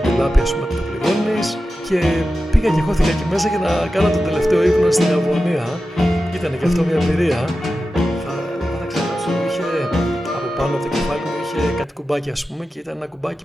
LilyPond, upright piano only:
<<
  \new Staff \with { instrumentName = "Upright piano" } { \time 12/8 \key bes \minor \tempo 4. = 61 des''8 bes'2. r8 bes''4 aes''4 | <d'' ees''>8 <aes' a'>8 a'8 ees''4. f''4 r2 | <f' bes' des''>8 <f' bes' des''>8 <f' bes' des''>8 <f' bes' c''>8 <f' bes' des''>8 <f' bes' des''>8 <f' bes' des''>8 <f' bes' des''>8 <f' bes' des''>8 <f' bes' des''>8 <f' bes' des''>8 <f' bes' des''>8 | }
  \new Staff \with { instrumentName = "Upright piano" } { \time 12/8 \key bes \minor <f bes des'>8 r4 <f bes des'>8 r4 <ges bes ees'>4. r4. | <a ees' ges'>4. <a ees'>8 r1 | r1. | }
>>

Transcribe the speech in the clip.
ντουλάπι ας πούμε που το κλειδώνεις. και πήγα και χώθηκα εκεί μέσα για να κάνω το τελευταίο ύπνο στην Ιαπωνία. Ήταν και αυτό μια εμπειρία θα, δεν θα ξεχάσω που είχε από πάνω από το κεφάλι μου είχε κάτι κουμπάκι ας πούμε και ήταν ένα κουμπάκι